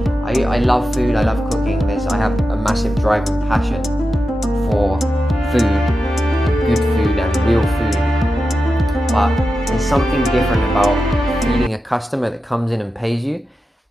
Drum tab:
HH |-x-x-x-x|-x-x-x-x|-x-x-x-x|-x-x-x-x|
BD |o-o-o-o-|o-o-o-o-|o-o-o-o-|o-o-o-o-|

HH |-x-x-x-x|
BD |o-o-o-o-|